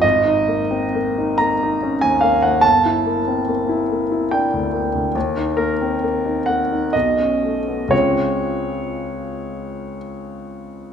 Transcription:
<<
  \new Staff \with { instrumentName = "Grand piano" } { \time 3/4 \key des \lydian \tempo 4 = 67 ees''4. bes''8. aes''16 f''16 ges''16 | a''2 g''4 | r8 bes'4 ges''8 ees''4 | des''2 r4 | }
  \new Staff \with { instrumentName = "Grand piano" } { \time 3/4 \key des \lydian aes,,16 ees'16 bes16 c'16 bes16 ees'16 bes16 ees'16 des'16 ees,16 bes16 ees,16 | g,,16 e'16 bes16 c'16 bes16 e'16 bes16 e'16 d'16 d,16 bes16 d,16 | ees,16 ees'16 bes16 c'16 bes16 ees'16 bes16 ees'16 ces,16 des'16 a16 ces'16 | <des, aes c' des' f'>2. | }
>>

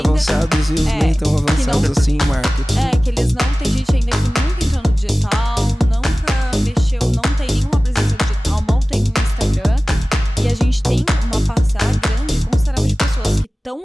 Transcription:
<<
  \new Staff \with { instrumentName = "Analog synth bass" } { \clef bass \time 4/4 \key gis \minor \tempo 4 = 125 r8 gis,,8 r8 dis,,8 r8 gis,,8 r8 gis,,8 | r8 dis,,8 r8 gis,,8 r8 b,,8 r8 gis,,8 | r8 gis,,8 r8 dis,,8 r8 gis,,8 r8 gis,,8 | r8 dis,,8 r8 gis,,8 r8 b,,8 r8 gis,,8 |
r8 gis,,8 r8 dis,,8 r8 gis,,8 r8 gis,,8 | r8 dis,,8 r8 gis,,8 r8 b,,8 r8 gis,,8 | r8 gis,,8 r8 dis,,8 r8 gis,,8 r8 gis,,8 | }
  \new DrumStaff \with { instrumentName = "Drums" } \drummode { \time 4/4 <hh bd>16 hh16 <hc hho>16 hh16 <hc hh bd>16 hh16 hho16 hh16 <hh bd>16 hh16 hho16 hh16 <hc hh bd>16 hh16 hho16 hh16 | <hh bd>16 hh16 <hc hho bd>16 hh16 <hc hh bd>16 hh16 hho16 hh16 <hh bd>16 hh16 hho16 hh16 <hc hh bd>16 hh16 hho16 hh16 | <hh bd>16 hh16 <hc hho>16 hh16 <hc hh bd>16 hh16 hho16 hh16 <hh bd>16 hh16 hho16 hh16 <hc hh bd>16 hh16 hho16 hh16 | <hh bd>16 hh16 <hc hho bd>16 hh16 <hc hh bd>16 hh16 hho16 hh16 <hh bd>16 hh16 hho16 hh16 <hc hh bd>16 hh16 hho16 hh16 |
<hh bd>16 hh16 <hc hho>16 hh16 <hc hh bd>16 hh16 hho16 hh16 <hh bd>16 hh16 hho16 hh16 <hc hh bd>16 hh16 hho16 hh16 | <hh bd>16 hh16 <hc hho bd>16 hh16 <hc hh bd>16 hh16 hho16 hh16 <hh bd>16 hh16 hho16 hh16 <hc hh bd>16 hh16 hho16 hh16 | <hh bd>16 hh16 <hc hho>16 hh16 <hc hh bd>16 hh16 hho16 hh16 <hh bd>16 hh16 hho16 hh16 <hc hh bd>16 hh16 hho16 hh16 | }
>>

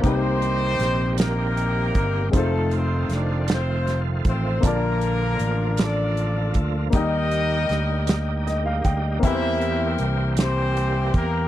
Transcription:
<<
  \new Staff \with { instrumentName = "Horn section" } { \time 6/8 \key c \dorian \tempo 4. = 52 << { <c' c''>4. <bes bes'>4. | <a a'>8 <c' c''>8 <d' d''>8 <c' c''>8 r8 <c' c''>8 | <bes bes'>4. <d' d''>4 r8 | <ees' ees''>2 r4 |
<e' e''>4 r8 <c' c''>4 <bes bes'>8 | } \\ { <ees' g'>4. <ees' g'>4. | <c' ees'>4. r4. | <d' f'>4. <f' a'>4. | <g' bes'>2 r4 |
<g' bes'>4. g'4. | } >> }
  \new Staff \with { instrumentName = "Upright piano" } { \time 6/8 \key c \dorian <bes c' ees' g' ces'' c''>2. | <aes a c' ees' f' c''>2. | <bes d' f' d'' a''>2. | <bes ees' g' ees''>2. |
<bes c' e' g' ces'' c''>2. | }
  \new Staff \with { instrumentName = "Upright piano" } { \clef bass \time 6/8 \key c \dorian c4. r4. | r2. | d4. r4. | g4. r8 ees''16 f''16 g''8 |
e4. r4. | }
  \new Staff \with { instrumentName = "Tonewheel organ" } { \time 6/8 \key c \dorian <ees g bes c' g'>2. | <ees f a c' f'>2. | <d f bes e' f'>2. | <g bes ees' g'>2. |
<e g bes c' g'>2. | }
  \new Staff \with { instrumentName = "Fingered electric bass" } { \clef bass \time 6/8 \key c \dorian c,4 bes,,4. g,,8 | f,,4 f,,4. a,,8 | bes,,4 a,,4. d,8 | ees,4 d,4. d,8 |
e,4 c,4. e,8 | }
  \new DrumStaff \with { instrumentName = "Drums" } \drummode { \time 6/8 <hh bd>8 hh8 <hh sn>8 <hh sn>8 hh8 <hh bd>8 | <hh bd>8 hh8 <hh sn>8 <hh sn>8 <hh sn>8 <hh bd>8 | <hh bd>8 hh8 hh8 <hh sn>8 hh8 <hh bd>8 | <hh bd>8 hh8 <hh sn>8 <hh sn>8 <hh sn>8 <hh bd>8 |
<hh bd>8 hh8 hh8 <hh sn>8 hh8 <hh bd>8 | }
>>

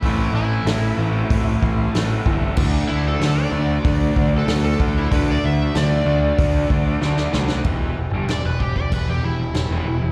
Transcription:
<<
  \new Staff \with { instrumentName = "Electric slide guitar" } { \time 4/4 \key e \minor \tempo 4 = 95 e'8 e'2. r8 | r8 e'16 a'16 a'16 d''4. a'8 a'8 e'16 | b'16 d''16 e''8 d''2 r4 | r4 d''16 b'16 g'16 d''16 b'16 g'16 e'4. | }
  \new Staff \with { instrumentName = "Transistor combo organ" } { \time 4/4 \key e \minor << { r2 r8 c'''8 a''16 fis''16 e''8 | r1 | r1 | r1 | } \\ { <c' e' a'>8 <c' e' a'>8 <c' e' a'>8 <c' e' a'>8 <c' e' fis'>8 <c' e' g'>8 <c' e' fis'>8 <c' e' a'>8 | <d' fis' a'>8 <d' fis' a'>8 <d' fis' a'>8 <d' fis' c''>8 <d' fis' a'>8 <d' fis' c''>8 <d' fis' a'>8 <d' fis' a'>8 | <d' fis' b'>8 <d' fis' a'>8 <d' fis' a'>8 <d' fis' a'>8 <d' fis' a'>8 <d' fis' c''>8 <d' fis' b'>8 <d' fis' b'>8 | <e' g' b'>8 <e' g' a'>8 <e' g' b'>8 <e' g' b'>8 <e' g' a'>8 <e' g' b'>8 <e' g' a'>8 <e' g' b'>8 | } >> }
  \new Staff \with { instrumentName = "Overdriven electric guitar" } { \clef bass \time 4/4 \key e \minor <a, e a>4 <a, e a>8 <a, e a>8 <a, e a>4 <a, e a>8 <a, e a>8 | <d a d'>4 <d a d'>8 <d a d'>8 <d a d'>4 <d a d'>8 <d a d'>8 | <d a d'>4 <d a d'>8 <d a d'>8 <d a d'>4 <d a d'>8 <d a d'>8 | <e, e>8 e,16 <g, g>16 e,16 e,8 e,16 e,16 e,16 e,16 e,16 e,16 <e, e>16 e,16 e,16 | }
  \new Staff \with { instrumentName = "Picked electric bass" } { \clef bass \time 4/4 \key e \minor a,,8 a,,8 a,,8 a,,8 a,,8 a,,8 a,,8 g,,8 | d,8 d,8 d,8 d,8 d,8 d,8 d,8 d,8 | d,8 d,8 d,8 d,8 d,8 d,8 d,8 c,8 | e,,8 e,,16 g,,16 e,,16 e,,8 e,,16 e,,16 e,,16 e,,16 e,,16 e,,16 e,,16 e,,16 e,,16 | }
  \new DrumStaff \with { instrumentName = "Drums" } \drummode { \time 4/4 <hho bd>4 <hho sn>4 <hho bd>8 bd8 <hho sn>8 bd8 | <cymc bd>4 <hho sn>4 <hho bd>8 bd8 <hho sn>8 bd8 | <hho bd>4 <hho sn>4 <hho bd>8 bd8 sn16 sn16 sn16 sn16 | <cymc bd>4 <cymc sn>8 bd16 bd16 <cymc bd>4 <cymc sn>4 | }
>>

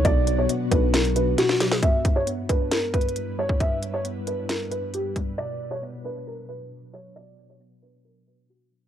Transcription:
<<
  \new Staff \with { instrumentName = "Felt piano" } { \time 4/4 \key g \lydian \tempo 4 = 135 d''8. cis''16 r8 b'8 ais'8 b'8 fis'8 r8 | e''8. cis''16 r8 b'8 ais'8 b'4 cis''8 | e''8. cis''16 r8 b'8 ais'8 b'8 g'8 r8 | d''8. cis''16 r8 b'8 ais'8 b'4 cis''8 |
d''8. cis''16 r8 b'8 ais'8 b'8 fis'8 r8 | }
  \new Staff \with { instrumentName = "Ambient pad" } { \time 4/4 \key g \lydian << { fis'1 | b'1~ | b'1~ | b'1~ |
b'1 | } \\ { <b d'>1 | <g, g e'>1~ | <g, g e'>1 | <b, fis d'>1~ |
<b, fis d'>1 | } >> }
  \new Staff \with { instrumentName = "Tine electric piano" } { \clef bass \time 4/4 \key g \lydian <b, fis>4 b8 d'4 b,4 fis8 | g,4 b8 d'4 g,4 g8 | g,4 b8 d'4 g,4 g8 | r4 b8 d'4 b,4 fis8 |
b,4 b8 d'4 b,4 fis8 | }
  \new Staff \with { instrumentName = "808-style bass" } { \clef bass \time 4/4 \key g \lydian b,,4 r8 b,,4. r4 | r1 | r1 | r1 |
r1 | }
  \new DrumStaff \with { instrumentName = "Drums" } \drummode { \time 4/4 <hh bd>8 hh8 hh8 <hh bd>8 <hh sn>16 hh16 hh8 <hh sn>16 sn16 <hh sn>16 sn16 | <hh bd>8 <hh bd>8 hh8 <hh bd>8 \tuplet 3/2 { <hh sn>16 r16 r16 <hh bd>16 hh16 hh16 } hh8. bd16 | <hh bd>8 hh8 hh8 hh8 <hh sn>8 hh8 hh8 <hh bd>8 | r4 r4 r4 r4 |
r4 r4 r4 r4 | }
>>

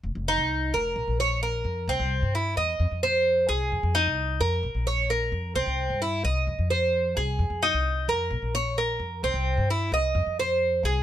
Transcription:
<<
  \new Staff \with { instrumentName = "Cuban tres" } { \time 4/4 \key f \minor \tempo 4 = 130 r8 ees'4 bes'4 des''8 bes'4 | c'4 e'8 ees''4 c''4 aes'8~ | aes'8 ees'4 bes'4 des''8 bes'4 | c'4 e'8 ees''4 c''4 aes'8~ |
aes'8 ees'4 bes'4 des''8 bes'4 | c'4 e'8 ees''4 c''4 aes'8 | }
  \new Staff \with { instrumentName = "Upright bass" } { \clef bass \time 4/4 \key f \minor f,,16 f,,8 c,8. f,,8 bes,,16 bes,,4~ bes,,16 f,8 | c,16 c,8 g,8. e,8 f,16 f,4~ f,16 c,8 | f,16 f,8 c,8. f,8 bes,,16 bes,,4~ bes,,16 f,8 | c,16 c,8 g,8. c,8 f,16 f,4~ f,16 c,8 |
f,16 f,8 c,8. f,8 bes,,16 bes,,4~ bes,,16 f,8 | c,16 c,8 g,8. c,8 f,16 f,4~ f,16 c,8 | }
>>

